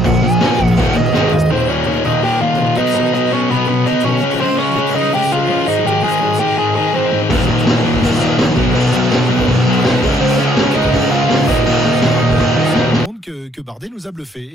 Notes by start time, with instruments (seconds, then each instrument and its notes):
0.04 picked electric bass A#1, distorted electric guitar A#2 F3, overdriven electric guitar F#5, kick, crash
0.22 picked electric bass A#1, distorted electric guitar A#2 F3, overdriven electric guitar G#5, crash
0.40 picked electric bass A#1, distorted electric guitar A#2 F3 A#3, snare, crash
0.59 picked electric bass A#1, distorted electric guitar A#2 F3, kick, crash
0.65 overdriven electric guitar F#5
0.77 picked electric bass D#1, distorted electric guitar D#2 A#2 D#3, overdriven electric guitar F#5, kick, crash
0.95 picked electric bass D#1, distorted electric guitar D#2 A#2, overdriven electric guitar D#5, crash
1.12 picked electric bass G#1, distorted electric guitar G#2 D#3 G#3, overdriven electric guitar D#5, snare
1.30 picked electric bass G#1, distorted electric guitar G#2 D#3, floor tom
1.50 distorted electric guitar D#2 A#2 D#3, overdriven electric guitar C4 C5
1.67 distorted electric guitar D#2 A#2 D#3, overdriven electric guitar C#4 C#5
1.86 distorted electric guitar D#2 A#2 D#3, overdriven electric guitar C#4 C#5
2.05 distorted electric guitar D#2 A#2 D#3, overdriven electric guitar D#4 D#5
2.22 distorted electric guitar D#2 A#2 D#3, overdriven electric guitar G4 G5
2.40 distorted electric guitar D#2 A#2 D#3, overdriven electric guitar F4 F5
2.59 distorted electric guitar D#2 A#2 D#3
2.76 distorted electric guitar B2 F#3 B3, overdriven electric guitar D#4 D#5
2.95 distorted electric guitar B2 F#3 B3
3.13 distorted electric guitar B2 F#3 B3, overdriven electric guitar D#4 D#5
3.31 distorted electric guitar B2 F#3 B3, overdriven electric guitar C#4 C#5
3.50 distorted electric guitar B2 F#3 B3, overdriven electric guitar B3 B4
3.67 distorted electric guitar B2 F#3 B3, overdriven electric guitar B3 B4
3.85 distorted electric guitar B2 F#3 B3, overdriven electric guitar D#4 D#5
4.04 distorted electric guitar B2 F#3 B3, overdriven electric guitar C#4 C#5
4.22 distorted electric guitar C#3 G#3 C#4
4.40 distorted electric guitar C#3 G#3 C#4, overdriven electric guitar C4 C5
4.59 distorted electric guitar C#3 G#3 C#4, overdriven electric guitar C#4 C#5
4.77 distorted electric guitar C#3 G#3 C#4
4.95 distorted electric guitar C#3 G#3 C#4, overdriven electric guitar D#4 D#5
5.14 distorted electric guitar C#3 G#3 C#4, overdriven electric guitar G4 G5
5.31 distorted electric guitar C#3 G#3 C#4, overdriven electric guitar F4 F5
5.49 distorted electric guitar C#3 G#3 C#4
5.67 distorted electric guitar G#2 D#3 G#3, overdriven electric guitar D#4 D#5
5.85 distorted electric guitar G#2 D#3 G#3, overdriven electric guitar G4 G5
6.03 distorted electric guitar G#2 D#3 G#3, overdriven electric guitar G#4 G#5
6.21 distorted electric guitar G#2 D#3 G#3
6.39 distorted electric guitar G#2 D#3 G#3, overdriven electric guitar G4 G5
6.57 distorted electric guitar G#2 D#3 G#3, overdriven electric guitar G#4 G#5
6.76 distorted electric guitar G#2 D#3 G#3, overdriven electric guitar G#4 G#5
6.93 distorted electric guitar G#2 D#3 G#3, overdriven electric guitar C4 C5
7.12 distorted electric guitar G#2 D#3 G#3
7.29 picked electric bass D#1, distorted electric guitar D#2 A#2 D#3, kick, crash
7.48 distorted electric guitar D#2 A#2 D#3, crash
7.66 picked electric bass D#1, distorted electric guitar D#2 A#2 D#3, snare, crash
7.84 picked electric bass D#1, distorted electric guitar D#2 A#2 D#3, crash
7.94 kick
8.02 picked electric bass D#1, distorted electric guitar D#2 A#2 D#3, kick, crash
8.19 distorted electric guitar D#2 A#2 D#3, crash
8.38 picked electric bass A#1, distorted electric guitar D#2 A#2 D#3, snare, crash
8.56 picked electric bass B1, distorted electric guitar B2 F#3 B3, kick, crash
8.74 picked electric bass B1, distorted electric guitar B2 F#3 B3, crash
8.93 picked electric bass B1, distorted electric guitar B2 F#3 B3, crash
9.11 picked electric bass B1, distorted electric guitar B2 F#3 B3, snare, crash
9.29 picked electric bass B1, distorted electric guitar B2 F#3 B3, crash
9.39 kick
9.48 picked electric bass B1, distorted electric guitar B2 F#3 B3, kick, crash
9.66 picked electric bass B1, distorted electric guitar B2 F#3 B3, crash
9.84 picked electric bass C2, distorted electric guitar B2 F#3 B3, snare, crash
10.02 picked electric bass C#2, distorted electric guitar C#3 G#3 C#4, kick, crash
10.21 picked electric bass C#2, distorted electric guitar C#3 G#3 C#4, overdriven electric guitar C4 C5, crash
10.38 distorted electric guitar C#3 G#3 C#4, overdriven electric guitar C#4 C#5, crash
10.57 picked electric bass C#2, distorted electric guitar C#3 G#3 C#4, snare, crash
10.75 picked electric bass C#2, distorted electric guitar C#3 G#3 C#4, overdriven electric guitar D#4 D#5, crash
10.84 kick
10.93 picked electric bass C#2, distorted electric guitar C#3 G#3 C#4, kick, crash
11.11 distorted electric guitar C#3 G#3 C#4, overdriven electric guitar F4 F5, crash
11.30 picked electric bass C#2, distorted electric guitar C#3 G#3 C#4, snare, crash
11.48 picked electric bass D#1, distorted electric guitar D#2 A#2 D#3, overdriven electric guitar D#4 D#5, kick, crash
11.66 picked electric bass D#1, distorted electric guitar D#2 A#2 D#3, crash
11.84 picked electric bass D#1, distorted electric guitar D#2 A#2 D#3, crash
12.02 picked electric bass D#1, distorted electric guitar D#2 A#2 D#3, snare, crash
12.20 picked electric bass D#1, distorted electric guitar D#2 A#2 D#3, crash
12.29 kick
12.38 picked electric bass D#1, distorted electric guitar D#2 A#2 D#3, kick, crash
12.55 picked electric bass D#1, distorted electric guitar D#2 A#2 D#3, crash
12.74 picked electric bass D#1, distorted electric guitar D#2 A#2 D#3, snare
12.93 distorted electric guitar D#2 A#2 D#3, snare